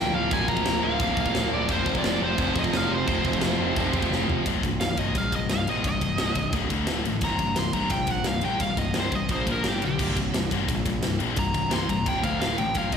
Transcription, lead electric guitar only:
0.00 0.14 G5 loud
0.15 0.33 F5 medium
0.33 0.50 G#5 loud
0.49 0.84 A#5 loud
0.83 1.48 F5 loud
1.54 1.71 D5 medium
1.71 1.95 C5 medium
1.98 2.21 D5 medium
2.24 2.58 C5 loud
2.59 2.77 D#5 medium
2.77 2.93 F5 medium
2.92 4.08 C5 medium
4.80 4.99 F5 medium
4.99 5.18 D#5 medium
5.18 5.33 F5 medium
5.36 5.51 D#5 medium
5.53 5.68 F5 medium
5.70 5.85 D#5 medium
5.88 6.53 D#5 medium
7.24 7.57 A#5 medium
7.59 7.73 C6 medium
7.73 7.91 A#5 medium
7.91 8.08 G5 medium
8.11 8.27 F#5 medium
8.27 8.44 F5 medium
8.45 8.61 G5 medium
8.60 8.78 F5 medium
8.78 8.95 D#5 medium
9.00 9.15 C5 medium
9.15 9.31 D#5 medium
9.32 9.48 C5 medium
9.52 9.67 A#4 medium
9.68 9.84 G4 medium
9.85 10.17 G4 medium
11.39 11.72 A#5 loud
11.74 11.90 C6 medium
11.90 12.08 A#5 loud
12.08 12.24 G5 medium
12.23 12.40 F5 medium
12.41 12.58 F5 medium
12.58 12.75 G5 medium
12.77 12.93 F5 medium
12.93 12.96 D#5 medium

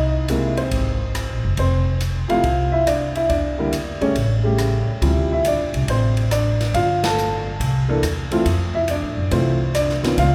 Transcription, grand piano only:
0.00 0.26 D#4 medium
0.00 0.25 D#5 medium
0.29 0.55 C3 medium
0.29 0.55 G#3 medium
0.29 0.56 A#3 medium
0.29 0.56 E4 medium
0.58 1.41 C4 medium
0.58 1.40 C5 medium
1.59 1.99 C4 medium
1.59 1.99 C5 medium
2.28 2.42 C3 medium
2.28 2.42 F3 medium
2.28 2.42 A3 medium
2.28 2.42 E4 medium
2.28 2.71 F4 medium
2.28 2.70 F5 medium
2.72 2.86 E4 medium
2.72 2.86 E5 medium
2.87 3.14 D4 medium
2.87 3.17 D5 medium
3.15 3.29 E4 medium
3.15 3.29 E5 medium
3.29 3.98 D4 medium
3.29 4.04 D5 medium
3.58 3.71 D3 medium
3.58 3.71 G3 medium
3.58 3.72 A#3 medium
3.58 3.72 E4 medium
4.01 4.14 C#3 medium
4.01 4.14 G3 medium
4.01 4.14 A3 medium
4.01 4.14 C#4 medium
4.01 4.84 C#5 medium
4.44 4.98 C#3 medium
4.44 4.99 G3 medium
4.44 4.99 A3 medium
4.44 4.99 G4 medium
5.01 6.22 C3 medium
5.01 6.22 F3 medium
5.01 6.22 G3 medium
5.01 5.30 E4 medium
5.32 5.44 E4 medium
5.32 5.45 E5 medium
5.47 5.86 D4 medium
5.47 5.86 D5 medium
5.90 6.29 C4 medium
5.90 6.29 C5 medium
6.32 6.72 D4 medium
6.32 6.75 D5 medium
6.74 7.02 F4 medium
6.74 7.01 F5 medium
7.04 7.45 A4 medium
7.04 7.44 A5 medium
7.88 8.01 E3 medium
7.88 8.01 A#3 medium
7.88 8.02 D4 medium
7.88 8.02 A4 medium
8.31 8.44 E3 medium
8.31 8.44 A3 medium
8.31 8.44 C4 medium
8.31 8.45 F4 medium
8.75 8.81 E4 medium
8.75 8.80 E5 medium
8.90 9.30 D4 medium
8.90 9.34 D5 medium
9.31 9.57 E3 medium
9.31 9.57 A3 medium
9.31 9.58 C4 medium
9.31 9.58 F4 medium
9.31 9.76 C5 medium
9.75 10.16 D4 medium
9.75 10.19 D5 medium
10.03 10.16 D#3 medium
10.03 10.16 B3 medium
10.03 10.16 C#4 medium
10.03 10.17 F4 medium
10.19 10.34 F4 medium
10.19 10.34 F5 medium

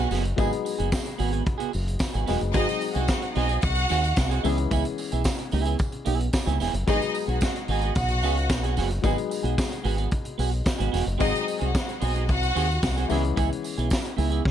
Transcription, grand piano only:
0.00 0.33 F#3 medium
0.00 0.33 G#3 medium
0.00 0.34 B3 medium
0.00 0.34 D#4 medium
0.00 0.34 G#4 medium
0.36 2.23 F#3 medium
0.36 2.23 G#3 medium
0.36 2.24 B3 medium
0.36 2.24 D#4 medium
0.36 2.24 G#4 medium
2.27 2.52 F#3 medium
2.27 2.52 G#3 soft
2.27 2.55 B3 soft
2.27 2.54 D#4 soft
2.27 2.54 G#4 medium
2.53 4.40 F#3 medium
2.53 4.40 G#3 medium
2.53 4.40 C4 medium
2.53 4.41 D#4 medium
2.53 4.41 G#4 medium
4.43 6.56 E3 medium
4.43 6.56 G#3 medium
4.43 6.57 B3 medium
4.43 6.57 C#4 medium
4.43 6.57 G#4 medium
6.87 8.99 F#3 medium
6.87 9.00 G#3 medium
6.87 9.00 B3 medium
6.87 9.00 D#4 medium
6.87 9.01 G#4 loud
9.02 11.15 F#3 medium
9.02 11.16 G#3 medium
9.02 11.16 B3 medium
9.02 11.16 D#4 medium
9.02 11.17 G#4 medium
11.19 13.05 F#3 medium
11.19 13.06 G#3 medium
11.19 13.06 C4 medium
11.19 13.06 D#4 medium
11.19 13.07 G#4 medium
13.08 14.51 E3 medium
13.08 14.51 G#3 medium
13.08 14.51 B3 medium
13.08 14.51 C#4 medium
13.08 14.51 G#4 medium

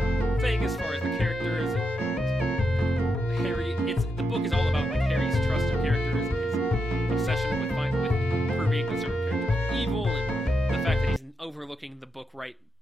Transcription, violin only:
0.00 0.23 A4 medium
0.21 0.38 F#4 medium
0.39 0.64 F4 medium
0.63 0.79 F#4 medium
0.80 1.01 A#4 medium
1.04 1.24 A#4 medium
1.23 1.63 F4 medium
1.62 1.81 F#4 medium
1.79 1.99 A4 medium
1.99 2.18 A#4 medium
2.16 2.41 C5 medium
2.40 2.62 A#4 medium
2.61 3.01 A4 medium
2.99 3.15 F#4 medium
3.15 4.14 F4 medium
4.53 4.74 A4 loud
4.76 4.96 A#4 medium
4.95 5.03 C5 medium
5.01 5.11 C#5 medium
5.09 5.20 C5 medium
5.19 5.38 A#4 medium
5.37 5.75 A4 medium
5.73 5.91 F#4 medium
5.92 6.13 F4 medium
6.17 6.34 F4 medium
6.34 6.55 F4 medium
6.58 6.75 F#4 medium
6.73 7.11 F4 medium
7.11 7.31 F#4 medium
7.30 7.54 A4 loud
7.53 7.74 A#4 medium
7.73 7.94 A4 medium
7.96 8.15 F#4 medium
8.13 8.52 F4 medium
8.50 8.68 A4 medium
8.67 8.90 F4 medium
8.91 9.10 F4 medium
9.10 9.33 F4 medium
9.31 9.53 A4 medium
9.51 9.82 A#4 medium
10.06 10.30 A4 loud
10.29 10.49 A#4 medium
10.47 10.71 C5 medium
10.69 10.87 A#4 medium
10.90 11.16 A4 medium

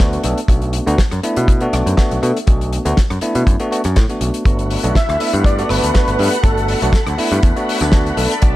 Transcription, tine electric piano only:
0.00 0.21 A3 medium
0.00 0.22 B3 medium
0.00 0.22 D4 medium
0.00 0.22 F#4 medium
0.24 0.39 A3 medium
0.24 0.39 B3 medium
0.24 0.39 D4 medium
0.24 0.39 A4 medium
0.49 0.84 A3 medium
0.49 0.84 B3 medium
0.49 0.84 D4 medium
0.49 0.84 F#4 medium
0.87 1.00 A3 medium
0.87 1.00 B3 medium
0.87 1.00 D4 medium
0.87 1.00 F#4 medium
1.23 1.58 A3 medium
1.23 1.59 B3 medium
1.23 1.59 D4 medium
1.23 1.59 E4 medium
1.61 1.95 A3 medium
1.61 1.95 B3 medium
1.61 1.95 D4 medium
1.61 1.95 F#4 loud
1.97 2.20 A3 medium
1.97 2.20 B3 medium
1.97 2.20 D4 medium
1.97 2.20 F#4 medium
2.22 2.37 A3 medium
2.22 2.37 B3 medium
2.22 2.37 D4 medium
2.22 2.38 A4 medium
2.47 2.82 A3 medium
2.47 2.82 B3 medium
2.47 2.82 D4 medium
2.47 2.83 F#4 medium
2.85 2.98 A3 medium
2.85 2.99 B3 medium
2.85 2.99 D4 medium
2.85 2.99 F#4 medium
3.22 3.57 A3 medium
3.22 3.57 B3 medium
3.22 3.57 D4 medium
3.22 3.57 E4 medium
3.59 3.69 A3 medium
3.59 3.69 B3 medium
3.59 3.69 D4 medium
3.59 3.69 F#4 loud
3.71 3.81 A3 medium
3.71 3.81 B3 medium
3.71 3.81 D4 medium
3.71 3.81 F#4 medium
4.09 4.43 A3 medium
4.09 4.43 B3 medium
4.09 4.43 D4 medium
4.09 4.43 F#4 medium
4.45 4.81 A3 medium
4.45 4.81 B3 medium
4.45 4.81 D4 medium
4.45 4.81 F#4 medium
4.83 4.97 A3 medium
4.83 4.97 B3 medium
4.83 4.97 D4 medium
4.83 4.97 F#4 medium
5.20 5.55 A3 medium
5.20 5.55 B3 medium
5.20 5.55 D4 medium
5.20 5.56 E4 medium
5.58 5.92 A3 medium
5.58 5.92 B3 medium
5.58 5.92 D4 medium
5.58 5.92 F#4 loud
5.94 6.16 A3 medium
5.94 6.16 B3 medium
5.94 6.17 D4 medium
5.94 6.17 F#4 medium
6.18 6.34 A3 medium
6.18 6.34 B3 medium
6.18 6.34 D4 medium
6.18 6.34 G4 medium
6.43 6.79 A3 medium
6.43 6.79 B3 medium
6.43 6.79 D4 medium
6.43 6.79 F#4 medium
6.82 6.95 A3 medium
6.82 6.95 B3 medium
6.82 6.95 D4 medium
6.82 6.96 F#4 medium
7.18 7.53 A3 medium
7.18 7.53 B3 medium
7.18 7.53 D4 medium
7.18 7.54 E4 loud
7.56 7.90 A3 medium
7.56 7.90 B3 medium
7.56 7.90 D4 medium
7.56 7.90 F#4 loud
7.93 8.15 A3 medium
7.93 8.15 B3 medium
7.93 8.15 D4 medium
7.93 8.15 F#4 loud
8.17 8.32 A3 medium
8.17 8.32 B3 medium
8.17 8.33 D4 medium
8.17 8.33 A4 medium
8.42 8.56 A3 medium
8.42 8.56 B3 medium
8.42 8.56 D4 medium
8.42 8.56 F#4 medium

